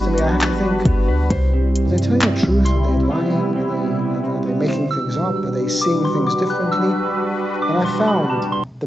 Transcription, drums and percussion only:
0, 0, Header, 1, 2, 480
1, 0, Start_track
1, 0, Key_signature, 1, "major"
1, 0, Tempo, 451128
1, 1390, Time_signature, 4, 2, 24, 8
1, 9190, End_track
2, 0, Start_track
2, 0, Title_t, "Drums"
2, 189, Note_on_c, 9, 42, 69
2, 295, Note_off_c, 9, 42, 0
2, 432, Note_on_c, 9, 42, 75
2, 440, Note_on_c, 9, 39, 110
2, 538, Note_off_c, 9, 42, 0
2, 546, Note_off_c, 9, 39, 0
2, 909, Note_on_c, 9, 36, 91
2, 909, Note_on_c, 9, 42, 70
2, 1015, Note_off_c, 9, 42, 0
2, 1016, Note_off_c, 9, 36, 0
2, 1388, Note_on_c, 9, 42, 68
2, 1389, Note_on_c, 9, 36, 118
2, 1494, Note_off_c, 9, 42, 0
2, 1495, Note_off_c, 9, 36, 0
2, 1867, Note_on_c, 9, 42, 83
2, 1974, Note_off_c, 9, 42, 0
2, 2107, Note_on_c, 9, 42, 67
2, 2213, Note_off_c, 9, 42, 0
2, 2350, Note_on_c, 9, 42, 79
2, 2358, Note_on_c, 9, 39, 107
2, 2457, Note_off_c, 9, 42, 0
2, 2464, Note_off_c, 9, 39, 0
2, 2588, Note_on_c, 9, 36, 92
2, 2695, Note_off_c, 9, 36, 0
2, 2828, Note_on_c, 9, 42, 69
2, 2935, Note_off_c, 9, 42, 0
2, 9190, End_track
0, 0, End_of_file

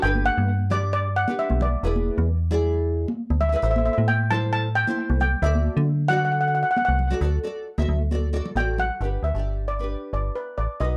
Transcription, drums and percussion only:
0, 0, Header, 1, 2, 480
1, 0, Start_track
1, 0, Key_signature, 1, "major"
1, 0, Tempo, 448766
1, 37, Time_signature, 4, 2, 24, 8
1, 11729, End_track
2, 0, Start_track
2, 0, Title_t, "Drums"
2, 161, Note_on_c, 9, 63, 64
2, 268, Note_off_c, 9, 63, 0
2, 405, Note_on_c, 9, 63, 59
2, 512, Note_off_c, 9, 63, 0
2, 757, Note_on_c, 9, 64, 80
2, 863, Note_off_c, 9, 64, 0
2, 1366, Note_on_c, 9, 63, 79
2, 1473, Note_off_c, 9, 63, 0
2, 1601, Note_on_c, 9, 63, 70
2, 1708, Note_off_c, 9, 63, 0
2, 1720, Note_on_c, 9, 64, 86
2, 1827, Note_off_c, 9, 64, 0
2, 2094, Note_on_c, 9, 63, 81
2, 2201, Note_off_c, 9, 63, 0
2, 2334, Note_on_c, 9, 63, 78
2, 2441, Note_off_c, 9, 63, 0
2, 2683, Note_on_c, 9, 64, 89
2, 2790, Note_off_c, 9, 64, 0
2, 3297, Note_on_c, 9, 63, 87
2, 3404, Note_off_c, 9, 63, 0
2, 3533, Note_on_c, 9, 63, 68
2, 3640, Note_off_c, 9, 63, 0
2, 3649, Note_on_c, 9, 64, 71
2, 3756, Note_off_c, 9, 64, 0
2, 4021, Note_on_c, 9, 63, 86
2, 4128, Note_off_c, 9, 63, 0
2, 4261, Note_on_c, 9, 63, 73
2, 4368, Note_off_c, 9, 63, 0
2, 4608, Note_on_c, 9, 64, 89
2, 4715, Note_off_c, 9, 64, 0
2, 5214, Note_on_c, 9, 63, 75
2, 5321, Note_off_c, 9, 63, 0
2, 5450, Note_on_c, 9, 63, 62
2, 5557, Note_off_c, 9, 63, 0
2, 5566, Note_on_c, 9, 64, 74
2, 5673, Note_off_c, 9, 64, 0
2, 5936, Note_on_c, 9, 63, 78
2, 6043, Note_off_c, 9, 63, 0
2, 6176, Note_on_c, 9, 63, 67
2, 6176, Note_on_c, 9, 64, 69
2, 6283, Note_off_c, 9, 63, 0
2, 6283, Note_off_c, 9, 64, 0
2, 6521, Note_on_c, 9, 64, 76
2, 6628, Note_off_c, 9, 64, 0
2, 7236, Note_on_c, 9, 63, 69
2, 7343, Note_off_c, 9, 63, 0
2, 7367, Note_on_c, 9, 63, 55
2, 7474, Note_off_c, 9, 63, 0
2, 7476, Note_on_c, 9, 64, 60
2, 7583, Note_off_c, 9, 64, 0
2, 7604, Note_on_c, 9, 64, 74
2, 7711, Note_off_c, 9, 64, 0
2, 8324, Note_on_c, 9, 63, 71
2, 8431, Note_off_c, 9, 63, 0
2, 8431, Note_on_c, 9, 64, 79
2, 8538, Note_off_c, 9, 64, 0
2, 8675, Note_on_c, 9, 63, 67
2, 8782, Note_off_c, 9, 63, 0
2, 9043, Note_on_c, 9, 64, 66
2, 9150, Note_off_c, 9, 64, 0
2, 9156, Note_on_c, 9, 63, 74
2, 9263, Note_off_c, 9, 63, 0
2, 9395, Note_on_c, 9, 64, 75
2, 9502, Note_off_c, 9, 64, 0
2, 11729, End_track
0, 0, End_of_file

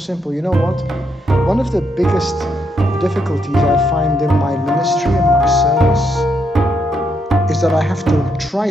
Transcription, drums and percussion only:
0, 0, Header, 1, 3, 480
1, 0, Start_track
1, 0, Tempo, 751880
1, 344, Time_signature, 3, 2, 24, 8
1, 5418, End_track
2, 0, Start_track
2, 0, Title_t, "Frame drum"
2, 347, Note_on_c, 9, 64, 70
2, 411, Note_off_c, 9, 64, 0
2, 582, Note_on_c, 9, 64, 58
2, 646, Note_off_c, 9, 64, 0
2, 828, Note_on_c, 9, 64, 81
2, 892, Note_off_c, 9, 64, 0
2, 1308, Note_on_c, 9, 64, 74
2, 1372, Note_off_c, 9, 64, 0
2, 1547, Note_on_c, 9, 64, 62
2, 1611, Note_off_c, 9, 64, 0
2, 1790, Note_on_c, 9, 64, 73
2, 1854, Note_off_c, 9, 64, 0
2, 2028, Note_on_c, 9, 64, 60
2, 2092, Note_off_c, 9, 64, 0
2, 2276, Note_on_c, 9, 64, 81
2, 2340, Note_off_c, 9, 64, 0
2, 2746, Note_on_c, 9, 64, 75
2, 2810, Note_off_c, 9, 64, 0
2, 2986, Note_on_c, 9, 64, 60
2, 3050, Note_off_c, 9, 64, 0
2, 3225, Note_on_c, 9, 64, 74
2, 3289, Note_off_c, 9, 64, 0
2, 3469, Note_on_c, 9, 64, 55
2, 3532, Note_off_c, 9, 64, 0
2, 3706, Note_on_c, 9, 64, 79
2, 3770, Note_off_c, 9, 64, 0
2, 4191, Note_on_c, 9, 64, 77
2, 4255, Note_off_c, 9, 64, 0
2, 4423, Note_on_c, 9, 64, 58
2, 4487, Note_off_c, 9, 64, 0
2, 4666, Note_on_c, 9, 64, 74
2, 4730, Note_off_c, 9, 64, 0
2, 4905, Note_on_c, 9, 64, 56
2, 4969, Note_off_c, 9, 64, 0
2, 5148, Note_on_c, 9, 64, 81
2, 5211, Note_off_c, 9, 64, 0
2, 5418, End_track
3, 0, Start_track
3, 0, Title_t, "Tombak"
3, 334, Note_on_c, 9, 64, 72
3, 398, Note_off_c, 9, 64, 0
3, 571, Note_on_c, 9, 63, 65
3, 635, Note_off_c, 9, 63, 0
3, 817, Note_on_c, 9, 64, 77
3, 880, Note_off_c, 9, 64, 0
3, 1059, Note_on_c, 9, 62, 25
3, 1123, Note_off_c, 9, 62, 0
3, 1297, Note_on_c, 9, 64, 70
3, 1361, Note_off_c, 9, 64, 0
3, 1535, Note_on_c, 9, 63, 60
3, 1599, Note_off_c, 9, 63, 0
3, 1772, Note_on_c, 9, 64, 74
3, 1836, Note_off_c, 9, 64, 0
3, 2016, Note_on_c, 9, 63, 59
3, 2080, Note_off_c, 9, 63, 0
3, 2262, Note_on_c, 9, 64, 78
3, 2326, Note_off_c, 9, 64, 0
3, 2746, Note_on_c, 9, 64, 77
3, 2810, Note_off_c, 9, 64, 0
3, 2992, Note_on_c, 9, 63, 57
3, 3055, Note_off_c, 9, 63, 0
3, 3229, Note_on_c, 9, 64, 77
3, 3293, Note_off_c, 9, 64, 0
3, 3468, Note_on_c, 9, 63, 59
3, 3531, Note_off_c, 9, 63, 0
3, 3706, Note_on_c, 9, 64, 80
3, 3770, Note_off_c, 9, 64, 0
3, 3949, Note_on_c, 9, 62, 27
3, 4013, Note_off_c, 9, 62, 0
3, 4184, Note_on_c, 9, 64, 87
3, 4247, Note_off_c, 9, 64, 0
3, 4432, Note_on_c, 9, 63, 57
3, 4496, Note_off_c, 9, 63, 0
3, 4667, Note_on_c, 9, 64, 91
3, 4731, Note_off_c, 9, 64, 0
3, 4916, Note_on_c, 9, 63, 60
3, 4980, Note_off_c, 9, 63, 0
3, 5152, Note_on_c, 9, 64, 85
3, 5216, Note_off_c, 9, 64, 0
3, 5269, Note_on_c, 9, 62, 24
3, 5333, Note_off_c, 9, 62, 0
3, 5393, Note_on_c, 9, 62, 28
3, 5418, Note_off_c, 9, 62, 0
3, 5418, End_track
0, 0, End_of_file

